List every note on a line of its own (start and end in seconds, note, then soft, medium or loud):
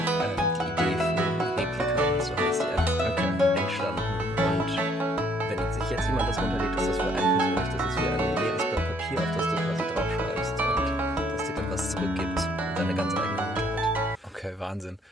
0.00 0.18 E3 medium
0.00 0.19 G#3 medium
0.00 0.19 B3 medium
0.00 0.18 E4 loud
0.00 0.19 E4 medium
0.07 0.37 B3 medium
0.19 0.38 B3 soft
0.19 0.37 E4 medium
0.19 0.38 E4 medium
0.19 0.38 F#5 medium
0.37 1.12 E2 medium
0.37 1.14 E2 medium
0.37 1.17 B3 medium
0.37 0.60 G#5 loud
0.60 0.77 E4 medium
0.60 0.77 F#5 medium
0.77 1.15 E3 medium
0.77 1.16 G#3 loud
0.77 0.87 B3 medium
0.77 1.17 B3 medium
0.77 0.99 E4 medium
0.77 0.87 F#4 medium
0.77 1.17 F#4 loud
0.77 0.88 E5 medium
0.77 1.01 F#5 medium
0.77 0.88 G#5 loud
1.00 1.39 E4 medium
1.00 1.41 E5 medium
1.16 1.38 E3 medium
1.16 1.39 G#3 medium
1.16 1.27 B3 medium
1.16 1.57 B3 medium
1.16 1.39 B3 medium
1.16 1.27 F#4 loud
1.16 1.38 F#4 loud
1.16 1.28 E5 loud
1.16 1.28 G#5 medium
1.39 1.58 B3 medium
1.39 1.58 E4 medium
1.39 1.57 F#4 medium
1.39 1.58 F#5 medium
1.57 2.32 B1 medium
1.57 2.34 B2 medium
1.57 2.15 A3 medium
1.57 1.79 D5 medium
1.80 2.34 F#4 medium
1.80 2.17 D5 medium
1.97 2.19 D3 medium
1.97 2.19 A3 medium
1.97 2.07 B3 medium
1.97 2.19 B3 medium
1.97 2.08 F#4 medium
1.97 2.18 F#4 loud
1.97 2.55 A4 medium
1.97 2.08 D5 loud
1.97 2.08 A5 loud
2.19 2.37 B3 soft
2.19 2.59 D4 medium
2.19 2.36 F#4 medium
2.37 2.59 D3 medium
2.37 2.76 A3 medium
2.37 2.59 A3 medium
2.37 2.47 B3 medium
2.37 2.59 B3 loud
2.37 2.47 F#4 loud
2.37 2.58 F#4 loud
2.37 2.48 D5 loud
2.37 2.48 A5 loud
2.59 2.78 B3 soft
2.59 2.78 D4 medium
2.59 2.77 F#4 medium
2.59 2.78 E5 medium
2.77 3.17 E2 medium
2.77 3.52 E2 medium
2.77 2.86 A3 medium
2.77 2.98 F#5 loud
2.86 3.18 B3 medium
2.99 3.41 E5 loud
3.17 3.56 F#2 medium
3.17 3.27 B3 loud
3.17 4.57 E4 medium
3.17 3.28 E4 medium
3.17 3.28 C#5 medium
3.17 3.28 G#5 loud
3.39 3.79 C#4 medium
3.39 3.56 C#5 medium
3.57 3.96 G#2 medium
3.57 3.67 B3 medium
3.57 3.97 B3 medium
3.57 3.67 E4 loud
3.57 3.78 B4 medium
3.57 3.67 C#5 loud
3.57 3.68 G#5 loud
3.79 4.37 C#4 medium
3.79 3.98 B4 medium
3.97 4.71 A1 loud
3.97 4.74 A2 medium
3.97 4.55 A3 medium
3.97 4.73 A4 medium
4.20 4.74 A4 medium
4.37 4.59 E3 medium
4.37 4.47 A3 medium
4.37 4.59 A3 medium
4.37 4.95 C#4 medium
4.37 4.59 C#4 loud
4.37 4.47 E4 medium
4.37 4.58 E4 loud
4.37 4.48 C#5 loud
4.37 4.48 A5 loud
4.60 4.78 C#4 soft
4.60 4.77 E4 medium
4.60 5.14 E4 medium
4.77 5.15 E3 medium
4.77 4.87 A3 medium
4.77 5.18 A3 medium
4.77 5.16 A3 medium
4.77 5.16 C#4 medium
4.77 4.87 E4 medium
4.77 5.17 E4 medium
4.77 4.87 C#5 medium
4.77 4.88 A5 medium
5.00 5.18 C#4 medium
5.17 5.42 A1 medium
5.17 5.56 A2 medium
5.17 5.75 E4 medium
5.40 6.78 A4 medium
5.57 5.91 A1 medium
5.57 5.96 A2 loud
5.57 6.15 C#4 medium
5.81 6.19 E4 medium
5.97 6.31 G#1 medium
5.97 6.36 G#3 medium
5.97 6.38 A3 medium
5.97 6.19 A5 medium
6.19 6.38 E4 medium
6.19 6.37 G#5 loud
6.37 7.11 F#1 medium
6.37 7.14 F#2 medium
6.37 6.95 A3 medium
6.37 6.59 F#5 medium
6.59 7.14 F#4 medium
6.59 6.76 A4 medium
6.77 6.99 F#3 medium
6.77 6.99 A3 medium
6.77 6.99 C#4 loud
6.77 6.99 F#4 loud
6.77 7.35 A4 medium
6.77 6.99 C#5 medium
6.99 7.54 A3 medium
6.99 7.18 C#4 soft
6.99 7.17 F#4 medium
6.99 7.17 F#5 medium
7.17 7.56 F#3 medium
7.17 7.56 A3 medium
7.17 7.57 C#4 medium
7.17 7.57 F#4 medium
7.17 7.57 F#4 loud
7.17 7.39 A5 loud
7.39 7.57 A4 medium
7.39 7.56 G#5 medium
7.57 8.31 B1 medium
7.57 8.34 B2 loud
7.57 8.15 A3 medium
7.57 7.79 F#5 medium
7.79 8.34 F#4 medium
7.79 7.96 E5 medium
7.96 8.35 D#3 medium
7.96 8.35 A3 medium
7.96 8.36 B3 loud
7.96 8.36 F#4 loud
7.96 8.55 A4 medium
7.96 8.18 D#5 medium
8.19 8.73 A3 medium
8.19 8.36 C#5 medium
8.36 8.58 D#3 medium
8.36 8.58 A3 medium
8.36 8.59 B3 medium
8.36 8.77 F#4 medium
8.36 8.58 F#4 loud
8.36 8.58 D#5 loud
8.59 8.77 B3 soft
8.59 8.76 F#4 medium
8.59 8.77 A4 medium
8.59 8.76 C#5 loud
8.77 9.51 E2 medium
8.77 9.53 E2 medium
8.77 9.17 E4 medium
8.77 8.98 B4 medium
8.99 9.16 G#4 medium
9.16 9.38 E3 medium
9.16 9.38 G#3 loud
9.16 9.39 B3 medium
9.16 9.39 E4 medium
9.16 9.37 E4 medium
9.16 9.39 F#4 medium
9.39 9.56 B3 soft
9.39 9.56 E4 medium
9.39 9.79 E4 medium
9.39 9.56 A4 loud
9.56 9.78 E3 medium
9.56 9.78 G#3 medium
9.56 9.97 B3 medium
9.56 9.79 B3 medium
9.56 9.77 E4 loud
9.56 9.78 G#4 medium
9.78 9.97 B3 medium
9.78 9.96 E4 medium
9.78 10.19 E4 medium
9.78 9.96 B4 medium
9.96 10.22 A1 medium
9.96 10.73 A2 medium
9.96 10.36 C#4 medium
9.96 10.18 A4 medium
10.18 10.77 E4 medium
10.18 10.36 B4 medium
10.36 10.71 B1 medium
10.36 10.75 B2 medium
10.36 10.95 C#4 medium
10.36 10.58 C#5 medium
10.59 11.13 A3 medium
10.59 10.76 D5 loud
10.77 11.11 C#2 medium
10.77 11.15 C#3 medium
10.77 11.17 E4 medium
10.77 11.92 C#5 medium
10.99 11.17 C#4 medium
11.17 11.41 D2 loud
11.17 11.93 D3 medium
11.17 11.79 E4 medium
11.39 11.93 A4 medium
11.57 11.91 C#2 medium
11.57 11.95 G#2 medium
11.57 12.15 D4 medium
11.79 12.19 E4 medium
11.96 12.30 D2 medium
11.96 12.35 F#2 medium
11.96 12.36 A3 medium
12.19 12.36 E4 medium
12.36 13.10 E2 loud
12.36 12.76 E2 loud
12.36 12.94 E4 medium
12.58 12.98 D4 medium
12.58 12.76 F#4 medium
12.76 13.15 F#2 medium
12.76 13.34 B3 medium
12.76 12.98 B4 medium
12.98 13.38 D4 medium
12.98 13.16 D5 loud
13.16 13.54 G#2 medium
13.16 13.55 E4 medium
13.16 13.37 E5 medium
13.38 13.56 D4 medium
13.38 13.55 F#5 medium
13.55 14.16 A1 medium
13.55 13.95 A2 loud
13.55 14.14 E4 medium
13.55 13.77 G#5 medium
13.77 13.95 A5 medium
13.95 14.16 A2 medium
13.95 14.16 C#4 medium
13.95 14.16 B5 loud